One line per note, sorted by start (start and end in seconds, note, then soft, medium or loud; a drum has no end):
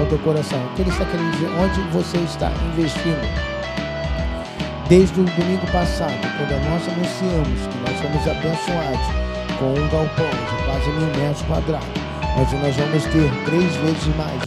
0.03 kick medium
0.08 0.33 E2 loud
0.08 0.49 G2 medium
0.08 0.33 C#3 medium
0.08 kick medium
0.08 open hi-hat medium
0.35 0.48 E2 medium
0.35 0.49 C#3 medium
0.35 open hi-hat medium
0.49 0.73 E2 medium
0.49 0.74 B2 medium
0.49 0.90 B2 medium
0.49 snare loud
0.49 open hi-hat medium
0.77 0.90 E2 medium
0.77 0.90 B2 medium
0.77 kick medium
0.77 open hi-hat medium
0.90 1.15 A2 medium
0.90 1.31 A2 medium
0.90 1.15 E3 medium
0.90 1.17 G4 loud
0.90 kick medium
0.90 open hi-hat medium
1.17 1.30 A2 medium
1.17 1.30 E3 medium
1.17 1.45 E4 medium
1.17 open hi-hat medium
1.31 1.72 G2 medium
1.31 1.56 A2 medium
1.31 1.56 E3 medium
1.31 snare loud
1.31 open hi-hat medium
1.48 1.60 G4 medium
1.58 1.71 A2 medium
1.58 1.71 E3 medium
1.58 1.82 E4 medium
1.58 kick medium
1.58 open hi-hat medium
1.66 kick medium
1.74 2.13 E2 medium
1.74 1.97 A2 medium
1.74 1.97 F#3 loud
1.74 kick medium
1.74 open hi-hat medium
2.00 2.12 A2 medium
2.00 2.13 F#3 medium
2.00 open hi-hat medium
2.13 2.53 D2 medium
2.13 2.37 A2 medium
2.13 2.38 E3 medium
2.13 snare loud
2.13 open hi-hat medium
2.41 2.53 A2 medium
2.41 2.54 E3 medium
2.41 kick medium
2.41 open hi-hat medium
2.55 2.95 C2 medium
2.55 2.78 A2 medium
2.55 2.79 E3 loud
2.55 kick medium
2.55 open hi-hat medium
2.81 2.94 A2 medium
2.81 2.94 E3 medium
2.81 2.97 E5 medium
2.81 open hi-hat medium
2.95 3.35 B1 medium
2.95 3.20 A2 medium
2.95 3.20 E3 medium
2.95 3.22 D5 medium
2.95 snare loud
2.95 open hi-hat medium
3.22 3.34 A2 medium
3.22 3.35 E3 medium
3.22 3.36 E5 medium
3.22 kick medium
3.22 open hi-hat soft
3.30 kick medium
3.36 3.76 C2 medium
3.36 3.60 A2 medium
3.36 3.60 F#3 loud
3.36 3.62 D5 medium
3.36 kick medium
3.36 open hi-hat medium
3.63 3.76 A2 medium
3.63 3.76 F#3 medium
3.63 4.43 E5 loud
3.63 open hi-hat medium
3.77 4.17 D2 loud
3.77 4.01 A2 medium
3.77 4.01 E3 loud
3.77 snare loud
3.77 open hi-hat medium
4.04 4.16 A2 medium
4.04 4.17 E3 medium
4.04 kick medium
4.04 open hi-hat medium
4.17 4.41 E2 medium
4.17 4.43 E2 medium
4.17 4.42 B2 medium
4.17 kick loud
4.17 open hi-hat medium
4.43 4.55 E2 medium
4.43 4.56 B2 medium
4.43 muted picked electric bass stroke soft
4.43 open hi-hat medium
4.56 4.98 D2 loud
4.56 4.81 E2 medium
4.56 4.82 B2 loud
4.56 open hi-hat medium
4.60 snare loud
4.83 4.97 E2 medium
4.83 4.97 B2 medium
4.83 kick medium
4.83 open hi-hat medium
4.93 kick medium
4.98 5.23 E2 medium
4.98 5.25 E2 medium
4.98 5.23 C#3 loud
4.98 kick medium
4.98 open hi-hat medium
5.25 5.38 E2 medium
5.25 5.39 C#3 medium
5.25 5.67 E5 loud
5.25 muted picked electric bass stroke soft
5.25 open hi-hat medium
5.40 5.64 E2 medium
5.40 5.81 F#2 medium
5.40 5.64 B2 medium
5.40 snare loud
5.40 open hi-hat medium
5.66 5.79 E2 medium
5.66 5.79 B2 medium
5.66 6.07 D5 medium
5.66 kick medium
5.66 open hi-hat medium
5.80 6.05 E2 medium
5.80 6.21 G2 medium
5.80 6.05 B2 loud
5.80 kick medium
5.80 open hi-hat medium
6.08 6.19 E2 medium
6.08 6.20 B2 medium
6.08 6.22 E5 medium
6.08 open hi-hat medium
6.21 6.45 E2 medium
6.21 6.63 G#2 loud
6.21 6.46 B2 medium
6.21 6.49 G5 loud
6.21 snare loud
6.21 open hi-hat medium
6.36 snare soft
6.48 6.61 E2 medium
6.48 6.62 B2 medium
6.48 7.69 E5 loud
6.48 kick medium
6.48 open hi-hat soft
6.56 kick medium
6.62 6.87 E2 medium
6.62 7.03 A2 medium
6.62 6.87 C#3 medium
6.62 kick medium
6.62 open hi-hat medium
6.88 7.01 E2 medium
6.88 7.02 C#3 medium
6.88 open hi-hat medium
7.02 7.27 E2 medium
7.02 7.27 B2 medium
7.02 7.44 B2 medium
7.02 snare loud
7.02 open hi-hat medium
7.29 7.43 E2 medium
7.29 7.43 B2 medium
7.29 kick medium
7.29 open hi-hat medium
7.44 7.85 G2 medium
7.44 7.68 C3 medium
7.44 7.69 G3 loud
7.44 kick loud
7.44 open hi-hat medium
7.70 7.84 C3 medium
7.70 7.84 G3 medium
7.70 open hi-hat medium
7.85 8.26 E2 loud
7.85 8.10 C3 medium
7.85 8.10 G3 medium
7.85 8.00 G5 loud
7.85 snare loud
7.85 open hi-hat medium
8.01 8.14 E5 medium
8.12 8.25 C3 medium
8.12 8.26 G3 medium
8.12 kick medium
8.12 open hi-hat medium
8.16 8.27 A5 loud
8.16 kick medium
8.26 8.52 D2 medium
8.26 8.51 C3 medium
8.26 8.51 A3 loud
8.26 8.40 G5 medium
8.26 kick medium
8.26 open hi-hat medium
8.41 8.54 E5 medium
8.53 8.65 C3 medium
8.53 8.67 A3 medium
8.53 8.67 A5 medium
8.53 muted picked electric bass stroke soft
8.53 open hi-hat medium
8.67 9.09 C2 medium
8.67 8.91 C3 medium
8.67 8.92 G3 medium
8.67 8.81 G5 medium
8.67 snare loud
8.67 open hi-hat medium
8.81 8.95 E5 medium
8.94 9.08 C3 medium
8.94 9.08 G3 medium
8.94 9.08 A5 loud
8.94 kick medium
8.94 open hi-hat medium
9.08 9.49 B1 medium
9.08 9.33 B2 medium
9.08 9.33 F#3 loud
9.08 9.49 D#5 loud
9.08 kick loud
9.08 open hi-hat medium
9.35 9.48 B2 medium
9.35 9.48 F#3 medium
9.35 open hi-hat medium
9.49 9.90 A1 loud
9.49 9.74 B2 medium
9.49 9.74 F#3 medium
9.49 snare loud
9.49 open hi-hat medium
9.76 9.89 B2 medium
9.76 9.90 F#3 medium
9.76 10.18 D#5 loud
9.76 kick medium
9.76 open hi-hat medium
9.84 kick medium
9.90 10.31 G1 medium
9.90 10.15 B2 medium
9.90 10.15 G#3 loud
9.90 kick medium
9.90 open hi-hat medium
10.17 10.29 B2 medium
10.17 10.31 G#3 medium
10.17 10.32 B4 loud
10.17 open hi-hat medium
10.30 10.72 F#1 medium
10.30 10.56 B2 medium
10.30 10.56 F#3 loud
10.30 10.46 A4 medium
10.30 snare loud
10.30 open hi-hat medium
10.47 11.26 B4 medium
10.58 10.71 B2 medium
10.58 10.72 F#3 medium
10.58 kick medium
10.58 open hi-hat medium
10.72 11.13 E1 medium
10.72 10.97 E2 medium
10.72 10.97 B2 loud
10.72 kick loud
10.72 open hi-hat medium
11.00 11.13 E2 medium
11.00 11.13 B2 medium
11.00 open hi-hat medium
11.14 11.54 G1 loud
11.14 11.38 E2 medium
11.14 11.39 B2 loud
11.14 snare loud
11.14 open hi-hat medium
11.40 11.54 E2 medium
11.40 11.54 B2 medium
11.40 kick medium
11.40 open hi-hat medium
11.48 kick medium
11.54 11.95 B1 medium
11.54 11.80 E2 loud
11.54 11.80 C#3 medium
11.54 kick medium
11.54 open hi-hat medium
11.81 11.95 E2 medium
11.81 11.95 C#3 loud
11.81 open hi-hat medium
11.95 12.36 D2 loud
11.95 12.21 E2 medium
11.95 12.21 B2 loud
11.95 snare loud
11.95 open hi-hat medium
12.22 12.36 E2 medium
12.22 12.36 B2 medium
12.22 12.50 A5 loud
12.22 kick medium
12.22 open hi-hat medium
12.37 12.62 E2 medium
12.37 12.78 E2 medium
12.37 12.62 B2 medium
12.37 kick loud
12.37 open hi-hat medium
12.53 12.66 G5 loud
12.64 12.77 E2 medium
12.64 12.77 B2 medium
12.64 12.79 E5 loud
12.64 open hi-hat medium
12.78 13.03 E2 medium
12.78 13.19 A2 loud
12.78 13.03 B2 loud
12.78 12.93 D5 medium
12.78 snare loud
12.78 open hi-hat medium
12.92 13.06 E5 loud
12.92 snare soft
13.04 13.18 E2 medium
13.04 13.19 B2 medium
13.04 13.19 D5 loud
13.04 kick medium
13.04 open hi-hat medium
13.13 kick medium
13.18 13.44 E2 medium
13.18 13.60 G2 medium
13.18 13.44 C#3 loud
13.18 13.32 B4 medium
13.18 kick medium
13.18 open hi-hat medium
13.32 13.46 A4 loud
13.47 13.59 E2 medium
13.47 13.60 C#3 medium
13.47 13.57 B4 medium
13.47 open hi-hat medium
13.58 13.85 E2 medium
13.58 14.01 F#2 loud
13.58 13.85 B2 medium
13.58 13.86 B4 loud
13.58 snare medium
13.58 open hi-hat medium
13.75 snare medium
13.88 14.00 E2 medium
13.88 14.01 B2 medium
13.88 snare loud
13.88 open hi-hat medium
13.95 snare medium
14.01 14.26 E2 medium
14.01 14.42 E2 medium
14.01 14.27 B2 medium
14.01 kick loud
14.01 crash loud
14.01 ride medium
14.28 14.42 E2 medium
14.28 14.42 B2 medium
14.28 ride medium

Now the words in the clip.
o teu coração. O que ele está querendo dizer? Onde você está investindo? Desde o domingo passado, quando nós anunciamos que nós fomos abençoados com um galpão de quase mil metros quadrados, onde nós vamos ter três vezes mais